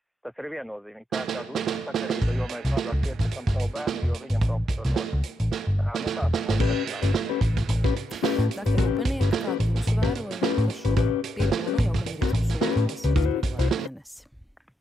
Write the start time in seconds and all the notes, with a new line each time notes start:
1.12 snare
1.28 snare
1.55 snare
1.67 snare
1.94 snare
2.10 snare
2.22 A1, kick, crash
2.49 closed hi-hat
2.65 C2, snare, closed hi-hat
2.77 snare
2.92 C#2
3.03 kick, closed hi-hat
3.19 A1, kick, snare, closed hi-hat
3.31 muted picked electric bass stroke, closed hi-hat
3.47 G1, kick, snare, closed hi-hat
3.60 closed hi-hat
3.75 snare, closed hi-hat
3.87 muted picked electric bass stroke, snare
4.03 E1
4.14 closed hi-hat
4.29 G#1, closed hi-hat
4.41 A1, kick, closed hi-hat
4.68 kick, closed hi-hat
4.84 C2, snare, closed hi-hat
4.96 snare
5.13 C#2
5.23 closed hi-hat
5.40 A1, closed hi-hat
5.51 muted picked electric bass stroke, snare
5.67 G1
5.94 snare
6.06 muted picked electric bass stroke, snare
6.22 E1
6.33 snare
6.48 G#1, snare
6.60 A1 C#4 G4 B4, kick, crash
6.87 muted clean electric guitar stroke, closed hi-hat
7.02 G1 C#4 G4 B4, snare, closed hi-hat
7.14 muted clean electric guitar stroke, snare
7.29 C#4 G4 B4
7.41 A1, kick, closed hi-hat
7.57 muted clean electric guitar stroke, kick, snare, closed hi-hat
7.69 A1, muted clean electric guitar stroke, closed hi-hat
7.84 C#4 G4 B4, kick, snare
7.96 muted clean electric guitar stroke, closed hi-hat
8.11 muted clean electric guitar stroke, snare, closed hi-hat
8.22 C#4 G4 B4, snare
8.39 A2, closed hi-hat
8.50 muted clean electric guitar stroke, closed hi-hat
8.66 G#1 C#4 G4 B4, closed hi-hat
8.77 A1 C#4 G4 B4, kick, closed hi-hat
9.05 muted clean electric guitar stroke, kick, closed hi-hat
9.20 G1 C#4 G4 B4, snare, closed hi-hat
9.32 muted clean electric guitar stroke, snare
9.47 C#4 G4 B4
9.59 A1, muted clean electric guitar stroke, closed hi-hat
9.75 muted clean electric guitar stroke, snare, closed hi-hat
9.87 A1, muted clean electric guitar stroke, closed hi-hat
10.02 C#4 G4 B4, kick, snare
10.15 muted clean electric guitar stroke, closed hi-hat
10.30 muted clean electric guitar stroke, snare, closed hi-hat
10.42 C#4 G4 B4, snare
10.58 A2, closed hi-hat
10.69 muted clean electric guitar stroke, closed hi-hat
10.85 G#1 C#4 G4 B4, closed hi-hat
10.96 A1 C#4 G4 B4, kick, closed hi-hat
11.24 muted clean electric guitar stroke, closed hi-hat
11.39 G1 C#4 G4 B4, snare, closed hi-hat
11.52 snare
11.67 C#4 G4 B4, closed hi-hat
11.78 A1, muted clean electric guitar stroke, kick, closed hi-hat
11.94 muted clean electric guitar stroke, kick, snare, closed hi-hat
12.06 muted clean electric guitar stroke, closed hi-hat
12.21 C#4 G4 B4, kick, snare, closed hi-hat
12.33 A1, muted clean electric guitar stroke, closed hi-hat
12.49 muted clean electric guitar stroke, snare, closed hi-hat
12.61 C#4 G4 B4, snare
12.76 A2, closed hi-hat
12.89 muted clean electric guitar stroke, closed hi-hat
13.04 C#2 C#4 G4 B4, closed hi-hat
13.15 D2 E4 F#4 C5, kick, closed hi-hat
13.43 muted clean electric guitar stroke, kick, closed hi-hat
13.59 C2 E4 F#4 C5, snare, closed hi-hat
13.70 muted clean electric guitar stroke, snare